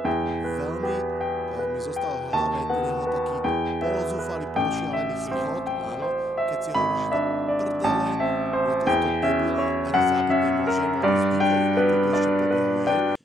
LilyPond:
<<
  \new Staff \with { instrumentName = "Grand piano" } { \time 6/8 \key e \minor \tempo 4. = 55 << { g''4 r2 | a''4 r8 g''4 r8 | g''4 r2 | b''4 r8 a''4 r8 |
\key g \lydian g''4 r8 fis''4 r8 | r8 g''4 r4. | } \\ { r8 b'8 g'8 g''8 b'8 g''8 | r8 fis''8 b'8 r8 e''8 b'8 | r8 e''8 c''8 g''8 c''8 e''8 | r8 e''8 d''8 r8 e''8 c''8 |
r8 e''8 cis''8 r8 e''8 ais'8 | d''4 b'8 d''8 b'8 g''8 | } >> }
  \new Staff \with { instrumentName = "Grand piano" } { \time 6/8 \key e \minor e,4 b4 r4 | dis,8 b4 e,8 b4 | a,,4 c'4 r4 | gis,,8 d'4 a,,8 c'4 |
\key g \lydian e,8 cis'4 fis,8 cis'4 | g,8 d'8 b8 d'4 d'8 | }
>>